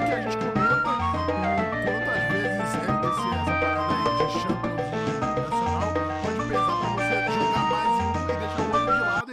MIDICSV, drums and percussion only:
0, 0, Header, 1, 2, 480
1, 0, Start_track
1, 0, Key_signature, -2, "major"
1, 0, Tempo, 291829
1, 192, Time_signature, 4, 2, 24, 8
1, 15144, End_track
2, 0, Start_track
2, 0, Title_t, "Drums"
2, 28, Note_on_c, 9, 66, 107
2, 192, Note_off_c, 9, 66, 0
2, 195, Note_on_c, 9, 68, 104
2, 197, Note_on_c, 9, 56, 104
2, 199, Note_on_c, 9, 63, 35
2, 360, Note_off_c, 9, 68, 0
2, 362, Note_off_c, 9, 56, 0
2, 363, Note_off_c, 9, 63, 0
2, 438, Note_on_c, 9, 63, 35
2, 602, Note_off_c, 9, 63, 0
2, 669, Note_on_c, 9, 68, 71
2, 674, Note_on_c, 9, 63, 96
2, 677, Note_on_c, 9, 56, 73
2, 834, Note_off_c, 9, 68, 0
2, 839, Note_off_c, 9, 63, 0
2, 841, Note_off_c, 9, 56, 0
2, 912, Note_on_c, 9, 63, 31
2, 912, Note_on_c, 9, 64, 77
2, 919, Note_on_c, 9, 56, 73
2, 919, Note_on_c, 9, 68, 97
2, 1077, Note_off_c, 9, 63, 0
2, 1077, Note_off_c, 9, 64, 0
2, 1083, Note_off_c, 9, 56, 0
2, 1083, Note_off_c, 9, 68, 0
2, 1151, Note_on_c, 9, 63, 36
2, 1151, Note_on_c, 9, 64, 74
2, 1156, Note_on_c, 9, 56, 104
2, 1315, Note_off_c, 9, 63, 0
2, 1315, Note_off_c, 9, 64, 0
2, 1320, Note_off_c, 9, 56, 0
2, 1394, Note_on_c, 9, 63, 35
2, 1401, Note_on_c, 9, 56, 73
2, 1558, Note_off_c, 9, 63, 0
2, 1565, Note_off_c, 9, 56, 0
2, 1628, Note_on_c, 9, 63, 35
2, 1633, Note_on_c, 9, 68, 107
2, 1638, Note_on_c, 9, 56, 68
2, 1792, Note_off_c, 9, 63, 0
2, 1797, Note_off_c, 9, 68, 0
2, 1803, Note_off_c, 9, 56, 0
2, 1865, Note_on_c, 9, 63, 85
2, 1878, Note_on_c, 9, 56, 79
2, 2030, Note_off_c, 9, 63, 0
2, 2043, Note_off_c, 9, 56, 0
2, 2110, Note_on_c, 9, 56, 107
2, 2112, Note_on_c, 9, 63, 36
2, 2113, Note_on_c, 9, 68, 76
2, 2275, Note_off_c, 9, 56, 0
2, 2277, Note_off_c, 9, 63, 0
2, 2277, Note_off_c, 9, 68, 0
2, 2343, Note_on_c, 9, 68, 100
2, 2354, Note_on_c, 9, 63, 37
2, 2508, Note_off_c, 9, 68, 0
2, 2519, Note_off_c, 9, 63, 0
2, 2592, Note_on_c, 9, 56, 74
2, 2593, Note_on_c, 9, 63, 91
2, 2756, Note_off_c, 9, 56, 0
2, 2758, Note_off_c, 9, 63, 0
2, 3065, Note_on_c, 9, 68, 100
2, 3070, Note_on_c, 9, 63, 36
2, 3079, Note_on_c, 9, 56, 108
2, 3229, Note_off_c, 9, 68, 0
2, 3234, Note_off_c, 9, 63, 0
2, 3243, Note_off_c, 9, 56, 0
2, 3301, Note_on_c, 9, 63, 38
2, 3465, Note_off_c, 9, 63, 0
2, 3542, Note_on_c, 9, 63, 84
2, 3542, Note_on_c, 9, 68, 81
2, 3562, Note_on_c, 9, 56, 70
2, 3707, Note_off_c, 9, 63, 0
2, 3707, Note_off_c, 9, 68, 0
2, 3727, Note_off_c, 9, 56, 0
2, 3773, Note_on_c, 9, 68, 73
2, 3784, Note_on_c, 9, 63, 77
2, 3793, Note_on_c, 9, 56, 71
2, 3937, Note_off_c, 9, 68, 0
2, 3948, Note_off_c, 9, 63, 0
2, 3957, Note_off_c, 9, 56, 0
2, 4008, Note_on_c, 9, 68, 100
2, 4026, Note_on_c, 9, 63, 37
2, 4027, Note_on_c, 9, 56, 101
2, 4173, Note_off_c, 9, 68, 0
2, 4190, Note_off_c, 9, 63, 0
2, 4191, Note_off_c, 9, 56, 0
2, 4267, Note_on_c, 9, 63, 38
2, 4431, Note_off_c, 9, 63, 0
2, 4497, Note_on_c, 9, 68, 77
2, 4505, Note_on_c, 9, 63, 99
2, 4506, Note_on_c, 9, 56, 77
2, 4661, Note_off_c, 9, 68, 0
2, 4669, Note_off_c, 9, 63, 0
2, 4671, Note_off_c, 9, 56, 0
2, 4738, Note_on_c, 9, 68, 102
2, 4742, Note_on_c, 9, 56, 73
2, 4745, Note_on_c, 9, 63, 34
2, 4745, Note_on_c, 9, 64, 79
2, 4902, Note_off_c, 9, 68, 0
2, 4907, Note_off_c, 9, 56, 0
2, 4910, Note_off_c, 9, 63, 0
2, 4910, Note_off_c, 9, 64, 0
2, 4980, Note_on_c, 9, 56, 110
2, 4982, Note_on_c, 9, 63, 33
2, 4982, Note_on_c, 9, 64, 71
2, 5145, Note_off_c, 9, 56, 0
2, 5147, Note_off_c, 9, 63, 0
2, 5147, Note_off_c, 9, 64, 0
2, 5221, Note_on_c, 9, 56, 73
2, 5229, Note_on_c, 9, 63, 36
2, 5386, Note_off_c, 9, 56, 0
2, 5393, Note_off_c, 9, 63, 0
2, 5456, Note_on_c, 9, 68, 102
2, 5465, Note_on_c, 9, 56, 71
2, 5470, Note_on_c, 9, 63, 36
2, 5621, Note_off_c, 9, 68, 0
2, 5629, Note_off_c, 9, 56, 0
2, 5634, Note_off_c, 9, 63, 0
2, 5706, Note_on_c, 9, 63, 88
2, 5707, Note_on_c, 9, 56, 75
2, 5870, Note_off_c, 9, 63, 0
2, 5871, Note_off_c, 9, 56, 0
2, 5939, Note_on_c, 9, 63, 37
2, 5944, Note_on_c, 9, 68, 72
2, 5949, Note_on_c, 9, 56, 103
2, 6104, Note_off_c, 9, 63, 0
2, 6108, Note_off_c, 9, 68, 0
2, 6113, Note_off_c, 9, 56, 0
2, 6176, Note_on_c, 9, 68, 106
2, 6180, Note_on_c, 9, 63, 36
2, 6341, Note_off_c, 9, 68, 0
2, 6345, Note_off_c, 9, 63, 0
2, 6417, Note_on_c, 9, 63, 94
2, 6434, Note_on_c, 9, 56, 77
2, 6582, Note_off_c, 9, 63, 0
2, 6598, Note_off_c, 9, 56, 0
2, 6672, Note_on_c, 9, 60, 88
2, 6837, Note_off_c, 9, 60, 0
2, 6900, Note_on_c, 9, 63, 35
2, 6901, Note_on_c, 9, 68, 108
2, 6911, Note_on_c, 9, 56, 106
2, 6911, Note_on_c, 9, 60, 104
2, 7064, Note_off_c, 9, 63, 0
2, 7066, Note_off_c, 9, 68, 0
2, 7076, Note_off_c, 9, 56, 0
2, 7076, Note_off_c, 9, 60, 0
2, 7147, Note_on_c, 9, 63, 34
2, 7156, Note_on_c, 9, 61, 97
2, 7312, Note_off_c, 9, 63, 0
2, 7320, Note_off_c, 9, 61, 0
2, 7381, Note_on_c, 9, 68, 86
2, 7386, Note_on_c, 9, 63, 79
2, 7392, Note_on_c, 9, 56, 71
2, 7392, Note_on_c, 9, 61, 103
2, 7546, Note_off_c, 9, 68, 0
2, 7550, Note_off_c, 9, 63, 0
2, 7556, Note_off_c, 9, 56, 0
2, 7556, Note_off_c, 9, 61, 0
2, 7626, Note_on_c, 9, 68, 71
2, 7631, Note_on_c, 9, 56, 72
2, 7631, Note_on_c, 9, 61, 101
2, 7790, Note_off_c, 9, 68, 0
2, 7796, Note_off_c, 9, 56, 0
2, 7796, Note_off_c, 9, 61, 0
2, 7858, Note_on_c, 9, 68, 107
2, 7870, Note_on_c, 9, 63, 36
2, 7872, Note_on_c, 9, 74, 75
2, 7876, Note_on_c, 9, 56, 102
2, 8022, Note_off_c, 9, 68, 0
2, 8035, Note_off_c, 9, 63, 0
2, 8036, Note_off_c, 9, 74, 0
2, 8040, Note_off_c, 9, 56, 0
2, 8106, Note_on_c, 9, 63, 38
2, 8271, Note_off_c, 9, 63, 0
2, 8337, Note_on_c, 9, 63, 91
2, 8344, Note_on_c, 9, 68, 78
2, 8351, Note_on_c, 9, 73, 73
2, 8356, Note_on_c, 9, 56, 76
2, 8502, Note_off_c, 9, 63, 0
2, 8508, Note_off_c, 9, 68, 0
2, 8515, Note_off_c, 9, 73, 0
2, 8520, Note_off_c, 9, 56, 0
2, 8582, Note_on_c, 9, 63, 32
2, 8582, Note_on_c, 9, 64, 75
2, 8587, Note_on_c, 9, 73, 69
2, 8591, Note_on_c, 9, 56, 77
2, 8593, Note_on_c, 9, 68, 104
2, 8746, Note_off_c, 9, 63, 0
2, 8746, Note_off_c, 9, 64, 0
2, 8752, Note_off_c, 9, 73, 0
2, 8755, Note_off_c, 9, 56, 0
2, 8757, Note_off_c, 9, 68, 0
2, 8823, Note_on_c, 9, 63, 35
2, 8823, Note_on_c, 9, 64, 70
2, 8830, Note_on_c, 9, 56, 113
2, 8833, Note_on_c, 9, 74, 77
2, 8988, Note_off_c, 9, 63, 0
2, 8988, Note_off_c, 9, 64, 0
2, 8994, Note_off_c, 9, 56, 0
2, 8998, Note_off_c, 9, 74, 0
2, 9063, Note_on_c, 9, 63, 37
2, 9074, Note_on_c, 9, 56, 72
2, 9228, Note_off_c, 9, 63, 0
2, 9239, Note_off_c, 9, 56, 0
2, 9299, Note_on_c, 9, 63, 36
2, 9309, Note_on_c, 9, 68, 110
2, 9316, Note_on_c, 9, 56, 71
2, 9323, Note_on_c, 9, 73, 70
2, 9464, Note_off_c, 9, 63, 0
2, 9474, Note_off_c, 9, 68, 0
2, 9480, Note_off_c, 9, 56, 0
2, 9488, Note_off_c, 9, 73, 0
2, 9538, Note_on_c, 9, 63, 84
2, 9551, Note_on_c, 9, 73, 75
2, 9558, Note_on_c, 9, 56, 68
2, 9703, Note_off_c, 9, 63, 0
2, 9716, Note_off_c, 9, 73, 0
2, 9723, Note_off_c, 9, 56, 0
2, 9779, Note_on_c, 9, 63, 35
2, 9787, Note_on_c, 9, 68, 70
2, 9794, Note_on_c, 9, 56, 105
2, 9799, Note_on_c, 9, 74, 70
2, 9944, Note_off_c, 9, 63, 0
2, 9952, Note_off_c, 9, 68, 0
2, 9959, Note_off_c, 9, 56, 0
2, 9963, Note_off_c, 9, 74, 0
2, 10016, Note_on_c, 9, 63, 37
2, 10032, Note_on_c, 9, 68, 102
2, 10181, Note_off_c, 9, 63, 0
2, 10197, Note_off_c, 9, 68, 0
2, 10257, Note_on_c, 9, 63, 92
2, 10267, Note_on_c, 9, 73, 72
2, 10281, Note_on_c, 9, 56, 77
2, 10421, Note_off_c, 9, 63, 0
2, 10431, Note_off_c, 9, 73, 0
2, 10445, Note_off_c, 9, 56, 0
2, 10509, Note_on_c, 9, 73, 70
2, 10673, Note_off_c, 9, 73, 0
2, 10742, Note_on_c, 9, 63, 36
2, 10743, Note_on_c, 9, 68, 106
2, 10752, Note_on_c, 9, 74, 71
2, 10758, Note_on_c, 9, 56, 103
2, 10906, Note_off_c, 9, 63, 0
2, 10907, Note_off_c, 9, 68, 0
2, 10916, Note_off_c, 9, 74, 0
2, 10922, Note_off_c, 9, 56, 0
2, 10983, Note_on_c, 9, 63, 36
2, 11148, Note_off_c, 9, 63, 0
2, 11221, Note_on_c, 9, 63, 86
2, 11228, Note_on_c, 9, 73, 67
2, 11230, Note_on_c, 9, 68, 88
2, 11235, Note_on_c, 9, 56, 70
2, 11385, Note_off_c, 9, 63, 0
2, 11393, Note_off_c, 9, 73, 0
2, 11395, Note_off_c, 9, 68, 0
2, 11400, Note_off_c, 9, 56, 0
2, 11473, Note_on_c, 9, 68, 73
2, 11475, Note_on_c, 9, 56, 75
2, 11487, Note_on_c, 9, 73, 70
2, 11637, Note_off_c, 9, 68, 0
2, 11640, Note_off_c, 9, 56, 0
2, 11652, Note_off_c, 9, 73, 0
2, 11701, Note_on_c, 9, 63, 36
2, 11703, Note_on_c, 9, 68, 109
2, 11710, Note_on_c, 9, 56, 105
2, 11719, Note_on_c, 9, 74, 73
2, 11865, Note_off_c, 9, 63, 0
2, 11867, Note_off_c, 9, 68, 0
2, 11875, Note_off_c, 9, 56, 0
2, 11883, Note_off_c, 9, 74, 0
2, 11948, Note_on_c, 9, 63, 37
2, 12113, Note_off_c, 9, 63, 0
2, 12184, Note_on_c, 9, 63, 96
2, 12188, Note_on_c, 9, 68, 73
2, 12197, Note_on_c, 9, 56, 70
2, 12205, Note_on_c, 9, 73, 78
2, 12348, Note_off_c, 9, 63, 0
2, 12352, Note_off_c, 9, 68, 0
2, 12362, Note_off_c, 9, 56, 0
2, 12369, Note_off_c, 9, 73, 0
2, 12418, Note_on_c, 9, 68, 97
2, 12428, Note_on_c, 9, 63, 33
2, 12428, Note_on_c, 9, 64, 78
2, 12429, Note_on_c, 9, 56, 73
2, 12435, Note_on_c, 9, 73, 70
2, 12582, Note_off_c, 9, 68, 0
2, 12593, Note_off_c, 9, 63, 0
2, 12593, Note_off_c, 9, 64, 0
2, 12594, Note_off_c, 9, 56, 0
2, 12600, Note_off_c, 9, 73, 0
2, 12673, Note_on_c, 9, 56, 114
2, 12674, Note_on_c, 9, 74, 76
2, 12676, Note_on_c, 9, 63, 33
2, 12838, Note_off_c, 9, 56, 0
2, 12839, Note_off_c, 9, 74, 0
2, 12840, Note_off_c, 9, 63, 0
2, 12915, Note_on_c, 9, 56, 70
2, 12916, Note_on_c, 9, 63, 34
2, 13079, Note_off_c, 9, 56, 0
2, 13081, Note_off_c, 9, 63, 0
2, 13148, Note_on_c, 9, 68, 112
2, 13149, Note_on_c, 9, 73, 71
2, 13150, Note_on_c, 9, 63, 35
2, 13153, Note_on_c, 9, 56, 73
2, 13312, Note_off_c, 9, 68, 0
2, 13313, Note_off_c, 9, 73, 0
2, 13315, Note_off_c, 9, 63, 0
2, 13318, Note_off_c, 9, 56, 0
2, 13387, Note_on_c, 9, 73, 76
2, 13392, Note_on_c, 9, 56, 77
2, 13393, Note_on_c, 9, 63, 82
2, 13552, Note_off_c, 9, 73, 0
2, 13556, Note_off_c, 9, 56, 0
2, 13558, Note_off_c, 9, 63, 0
2, 13625, Note_on_c, 9, 74, 70
2, 13634, Note_on_c, 9, 56, 111
2, 13634, Note_on_c, 9, 68, 73
2, 13635, Note_on_c, 9, 63, 37
2, 13789, Note_off_c, 9, 74, 0
2, 13799, Note_off_c, 9, 56, 0
2, 13799, Note_off_c, 9, 63, 0
2, 13799, Note_off_c, 9, 68, 0
2, 13863, Note_on_c, 9, 68, 112
2, 13872, Note_on_c, 9, 63, 37
2, 14027, Note_off_c, 9, 68, 0
2, 14036, Note_off_c, 9, 63, 0
2, 14114, Note_on_c, 9, 56, 79
2, 14116, Note_on_c, 9, 63, 96
2, 14116, Note_on_c, 9, 73, 71
2, 14279, Note_off_c, 9, 56, 0
2, 14280, Note_off_c, 9, 63, 0
2, 14280, Note_off_c, 9, 73, 0
2, 14352, Note_on_c, 9, 73, 72
2, 14517, Note_off_c, 9, 73, 0
2, 14590, Note_on_c, 9, 68, 111
2, 14592, Note_on_c, 9, 74, 81
2, 14596, Note_on_c, 9, 63, 36
2, 14600, Note_on_c, 9, 56, 108
2, 14754, Note_off_c, 9, 68, 0
2, 14757, Note_off_c, 9, 74, 0
2, 14761, Note_off_c, 9, 63, 0
2, 14764, Note_off_c, 9, 56, 0
2, 14832, Note_on_c, 9, 63, 37
2, 14996, Note_off_c, 9, 63, 0
2, 15068, Note_on_c, 9, 73, 75
2, 15071, Note_on_c, 9, 68, 84
2, 15078, Note_on_c, 9, 63, 80
2, 15085, Note_on_c, 9, 56, 73
2, 15144, Note_off_c, 9, 56, 0
2, 15144, Note_off_c, 9, 63, 0
2, 15144, Note_off_c, 9, 68, 0
2, 15144, Note_off_c, 9, 73, 0
2, 15144, End_track
0, 0, End_of_file